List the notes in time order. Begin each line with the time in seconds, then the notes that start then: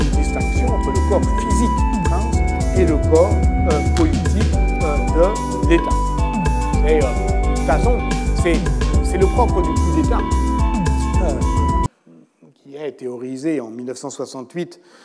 Already playing: F#3 G3 B3 D4 F#4 A4
0.00 G1, cross-stick, snare, shaker
0.11 C2 D3 G3 A3 C4 D4 E4 A4 G5, kick, shaker
0.28 shaker
0.40 kick, open hi-hat, shaker
0.54 C2 G3 C4 D4 E4 A4, shaker
0.67 B5, kick, shaker
0.83 shaker
0.95 D2, open hi-hat, shaker
1.09 G3 C4 D4 E4 F#4, shaker
1.23 B5, kick, shaker
1.38 cross-stick
1.50 B1, open hi-hat, shaker
1.65 shaker
1.78 A5, kick, shaker
1.93 mid tom, shaker
2.05 C2, cross-stick, open hi-hat, shaker
2.21 shaker
2.32 D2 C3 F#3 B3 C4 E4 A4 B4 F#5, kick, shaker
2.48 shaker
2.60 E5, kick, open hi-hat, shaker
2.74 D2 F#3 B3 C4 E4 G#4, shaker
2.84 A4, shaker
2.88 kick
3.03 E2, shaker
3.15 F#5, open hi-hat, shaker
3.29 D2 F#3 B3 C4 E4 F#4, shaker
3.43 C2, kick, shaker
3.58 D2
3.70 cross-stick, snare, open hi-hat, shaker
3.85 D2, shaker
3.98 E2, kick, clap, shaker
4.13 snare, mid tom, shaker
4.25 D2, cross-stick, open hi-hat, shaker
4.41 D2, cross-stick, snare, shaker
4.52 G1 D3 F#3 G3 B3 D4 A4 G5, kick, shaker
4.68 shaker
4.80 kick, open hi-hat, high agogo, shaker
4.95 G1 G3 B3 D4 F#4 B4, shaker
5.08 B5, kick, low woodblock, shaker
5.23 high agogo, shaker
5.36 B1, open hi-hat, shaker
5.49 G3 B3 D4 F#4 B4, shaker
5.63 B5, kick, shaker
5.78 cross-stick, high agogo
5.91 G1, open hi-hat, shaker
6.06 shaker
6.18 A5, kick, high agogo, low woodblock, shaker
6.33 mid tom, shaker
6.45 A1, cross-stick, open hi-hat, shaker
6.61 high agogo, shaker
6.72 G1 G3 B3 D4 F#4 A4 G5, kick, shaker
6.88 shaker
7.01 F#5, kick, open hi-hat, high agogo, shaker
7.14 G1 G3 B3 D4 F#4 G4, shaker
7.24 A4, shaker
7.28 kick, low woodblock
7.43 A1, high agogo, shaker
7.56 G5, open hi-hat, shaker
7.70 G1 F#3 G3 B3 D4 A#4, shaker
7.79 B4
7.83 F#1, kick, shaker
7.99 G1, high agogo
8.11 cross-stick, snare, open hi-hat, shaker
8.26 G1, shaker
8.38 A1, kick, high agogo, low woodblock, shaker
8.54 snare, mid tom, shaker
8.66 G1, cross-stick, open hi-hat, shaker
8.81 G1, cross-stick, snare, high agogo, shaker
8.92 C2 G3 A3 C4 D4 E4 A4 G5, kick, shaker
9.09 shaker
9.21 kick, open hi-hat, high agogo, shaker
9.35 C2 G3 C4 D4 E4 G4, shaker
9.48 B5, kick, low woodblock, shaker
9.64 high agogo, shaker
9.76 D2, open hi-hat, shaker
9.90 G3 C4 D4 E4 F#4, shaker
10.04 B5, kick, shaker
10.19 cross-stick, high agogo
10.31 B1, open hi-hat, shaker
10.46 shaker
10.58 A5, kick, high agogo, low woodblock, shaker
10.74 mid tom, shaker
10.86 C2, cross-stick, open hi-hat, shaker
11.02 high agogo, shaker
11.12 D2 C3 F#3 A3 B3 C4 E4 A4 A5, kick, shaker
11.29 shaker
11.41 B5, kick, open hi-hat, high agogo, shaker
11.55 D2 E3 B3 C4 E4 A4, shaker
11.62 F#3
11.68 kick, low woodblock, shaker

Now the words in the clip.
une distinction entre le corps physique du prince et le corps euh, politique euh, de l'État. C'est, euh, d'une façon, c'est, le propre du coup d'État, qui est théorisé en 1968